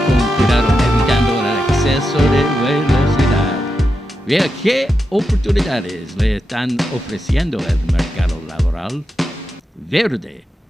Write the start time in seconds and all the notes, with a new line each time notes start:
Already playing: D3 G3 A#3 D4 F4 G4 F5 G5 D6
0.09 D2, kick, closed hi-hat
0.19 G4, muted fingered electric bass stroke, closed hi-hat, tambourine
0.39 G2 C4, snare, closed hi-hat
0.49 A#3 D4 F4 G4 A4, muted clean electric guitar stroke, kick, closed hi-hat, tambourine
0.69 G1 D3 G3 A#3 C4, kick, closed hi-hat
0.79 A#1, muted clean electric guitar stroke, snare, clap, closed hi-hat, tambourine
0.99 C4, closed hi-hat
1.09 G1 A#3 G4, closed hi-hat, tambourine
1.29 closed hi-hat
1.41 F4
1.69 G1 D3 G3 A#3 D4 F4 G4, kick, snare, crash
1.76 A#3
2.01 G4
2.18 G1 D3 G3 A#3 D4 F4 G4, kick, snare
2.89 G1 D3 G3 A#3 D4 F4 G4, kick, snare
3.18 G1 D3 G3 A#3 D4 F4 G4, kick, snare, crash
3.79 kick, closed hi-hat
4.10 closed hi-hat
4.30 closed hi-hat
4.39 snare, clap, closed hi-hat
4.70 closed hi-hat
4.89 kick, closed hi-hat
4.99 closed hi-hat
5.19 snare
5.29 kick, closed hi-hat
5.49 kick, closed hi-hat
5.59 snare, clap, closed hi-hat
5.89 closed hi-hat
6.09 closed hi-hat
6.19 kick, closed hi-hat
6.50 closed hi-hat
6.69 closed hi-hat
6.79 snare, clap, closed hi-hat
7.09 closed hi-hat
7.29 kick, closed hi-hat
7.40 closed hi-hat
7.59 snare
7.69 kick, closed hi-hat
7.89 kick, closed hi-hat
7.99 snare, clap, closed hi-hat
8.19 kick
8.29 closed hi-hat
8.49 closed hi-hat
8.59 kick, closed hi-hat
8.90 closed hi-hat
9.09 closed hi-hat
9.19 snare, clap, closed hi-hat
9.49 closed hi-hat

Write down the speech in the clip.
con cuidado evitando el exceso de velocidad. Vea qué oportunidades le están ofreciendo el mercado laboral. Verde